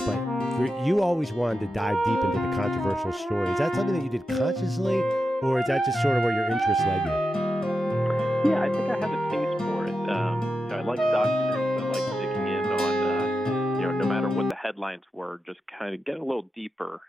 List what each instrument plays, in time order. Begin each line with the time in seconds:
Already playing: steel-string acoustic guitar D#4 G4, flugelhorn F4
0.00 steel-string acoustic guitar C4
0.12 steel-string acoustic guitar C3, flugelhorn C4
0.26 flugelhorn A#3
0.40 steel-string acoustic guitar G4
0.67 flugelhorn C4, muted steel-string acoustic guitar stroke
1.23 steel-string acoustic guitar D#4
1.50 steel-string acoustic guitar G2
1.78 flugelhorn A#4, muted steel-string acoustic guitar stroke
2.07 steel-string acoustic guitar C4
2.34 steel-string acoustic guitar C3, flugelhorn F4
2.63 steel-string acoustic guitar D#4, flugelhorn F4
2.79 flugelhorn D#4
2.90 muted steel-string acoustic guitar stroke
3.06 flugelhorn F4
3.19 flugelhorn F4
3.46 steel-string acoustic guitar D#4
3.73 steel-string acoustic guitar C3
4.00 muted steel-string acoustic guitar stroke
4.28 steel-string acoustic guitar C4
4.56 steel-string acoustic guitar A#2
4.85 steel-string acoustic guitar A#4, flugelhorn C5
5.11 muted steel-string acoustic guitar stroke
5.42 flugelhorn A#4
5.55 flugelhorn F5
5.66 steel-string acoustic guitar F4, flugelhorn G5
5.93 steel-string acoustic guitar A#2, flugelhorn F5
6.23 muted steel-string acoustic guitar stroke
6.50 steel-string acoustic guitar D4, flugelhorn G5
6.78 steel-string acoustic guitar D#3 G4
7.06 steel-string acoustic guitar F4, flugelhorn D#5
7.34 steel-string acoustic guitar G3 A#3, flugelhorn D#5
7.62 steel-string acoustic guitar F4, flugelhorn C5
7.90 steel-string acoustic guitar A#2
8.19 steel-string acoustic guitar A#3
8.45 steel-string acoustic guitar G3
8.74 steel-string acoustic guitar G4
9.02 steel-string acoustic guitar D#3, flugelhorn A#4
9.30 steel-string acoustic guitar F4, flugelhorn C5
9.59 steel-string acoustic guitar G3 A#3, flugelhorn A#4
9.87 steel-string acoustic guitar F4
9.91 flugelhorn A#4
10.14 steel-string acoustic guitar A#2
10.42 steel-string acoustic guitar A#3
10.69 steel-string acoustic guitar D#3
10.96 steel-string acoustic guitar D3, flugelhorn D#5
11.24 steel-string acoustic guitar C3 D#4
11.52 steel-string acoustic guitar D#4, flugelhorn C5
11.78 steel-string acoustic guitar A#3, flugelhorn C5
11.94 steel-string acoustic guitar C4
12.07 steel-string acoustic guitar D#4
12.12 flugelhorn G#4
12.35 steel-string acoustic guitar G2
12.64 steel-string acoustic guitar A#3
12.78 steel-string acoustic guitar C4
13.19 steel-string acoustic guitar D#4
13.45 steel-string acoustic guitar C3 D#4
13.51 flugelhorn G4
13.75 steel-string acoustic guitar D#4, flugelhorn G#4
14.02 steel-string acoustic guitar G3 C4
14.07 flugelhorn G4
14.31 steel-string acoustic guitar D#4, flugelhorn G4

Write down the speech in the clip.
But for you, always wanted to dive deep into the controversial story. Is that something that you did consciously, or is that just sort of where your interest led you? Yeah, I think I had a taste for it. Um, you know, I like documents. I like digging in on, uh, you know, no matter what the headlines were, just kind of get a little deeper.